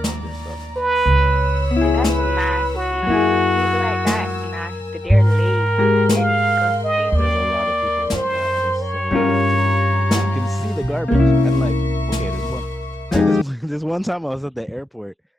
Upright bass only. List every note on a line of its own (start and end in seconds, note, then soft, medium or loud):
0.00 1.01 D#2 medium
1.05 3.02 C#2 medium
3.08 5.05 F#2 medium
5.10 7.07 G#2 medium
7.12 8.08 D#2 medium
8.12 9.07 F#2 medium
9.11 10.75 G2 medium
10.81 11.11 B1 medium
11.11 13.08 C2 medium
13.13 13.42 F2 medium